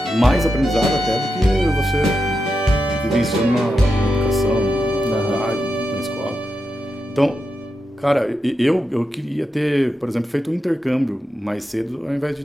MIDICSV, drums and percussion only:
0, 0, Header, 1, 2, 480
1, 0, Start_track
1, 0, Key_signature, 1, "major"
1, 0, Tempo, 595829
1, 1148, Time_signature, 4, 2, 24, 8
1, 1643, Tempo, 648649
1, 2603, Tempo, 705882
1, 6967, End_track
2, 0, Start_track
2, 0, Title_t, "Drums"
2, 34, Note_on_c, 9, 38, 28
2, 115, Note_off_c, 9, 38, 0
2, 194, Note_on_c, 9, 36, 101
2, 194, Note_on_c, 9, 38, 31
2, 274, Note_off_c, 9, 36, 0
2, 274, Note_off_c, 9, 38, 0
2, 499, Note_on_c, 9, 38, 30
2, 579, Note_off_c, 9, 38, 0
2, 581, Note_on_c, 9, 38, 32
2, 661, Note_off_c, 9, 38, 0
2, 661, Note_on_c, 9, 38, 99
2, 661, Note_on_c, 9, 44, 76
2, 742, Note_off_c, 9, 38, 0
2, 742, Note_off_c, 9, 44, 0
2, 980, Note_on_c, 9, 38, 35
2, 1061, Note_off_c, 9, 38, 0
2, 1145, Note_on_c, 9, 36, 93
2, 1145, Note_on_c, 9, 38, 29
2, 1226, Note_off_c, 9, 36, 0
2, 1226, Note_off_c, 9, 38, 0
2, 1469, Note_on_c, 9, 38, 30
2, 1549, Note_off_c, 9, 38, 0
2, 1642, Note_on_c, 9, 38, 103
2, 1642, Note_on_c, 9, 44, 82
2, 1716, Note_off_c, 9, 38, 0
2, 1716, Note_off_c, 9, 44, 0
2, 1951, Note_on_c, 9, 38, 31
2, 2025, Note_off_c, 9, 38, 0
2, 2112, Note_on_c, 9, 36, 102
2, 2113, Note_on_c, 9, 38, 54
2, 2186, Note_off_c, 9, 36, 0
2, 2187, Note_off_c, 9, 38, 0
2, 2270, Note_on_c, 9, 38, 54
2, 2344, Note_off_c, 9, 38, 0
2, 2428, Note_on_c, 9, 38, 62
2, 2502, Note_off_c, 9, 38, 0
2, 2517, Note_on_c, 9, 38, 61
2, 2591, Note_off_c, 9, 38, 0
2, 2600, Note_on_c, 9, 38, 77
2, 2600, Note_on_c, 9, 44, 78
2, 2668, Note_off_c, 9, 38, 0
2, 2668, Note_off_c, 9, 44, 0
2, 2753, Note_on_c, 9, 38, 67
2, 2821, Note_off_c, 9, 38, 0
2, 2906, Note_on_c, 9, 36, 104
2, 2909, Note_on_c, 9, 49, 81
2, 2974, Note_off_c, 9, 36, 0
2, 2977, Note_off_c, 9, 49, 0
2, 6967, End_track
0, 0, End_of_file